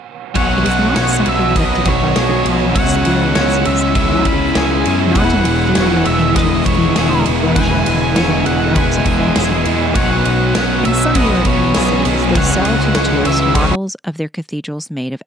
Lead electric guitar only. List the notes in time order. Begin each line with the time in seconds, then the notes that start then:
0.36 F#5
1.29 E5
1.57 D#5
1.89 C#5
2.75 F#5
3.66 E5
3.96 E5
4.27 B5
4.57 G#5
5.15 F#5
6.06 E5
6.35 D#5
6.66 C#5
7.56 G#5
8.46 F#5
8.75 G#5
9.95 F#5
10.85 E5
11.17 D#5
11.47 C#5
12.37 F#5
13.26 E5
13.55 C#5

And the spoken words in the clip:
It is not something lifted above the common experiences of life, not an ethereal angel feeding on ambrosia and moving in the realms of fancy. In some European cities, they sell to the tourist models of their cathedrals made of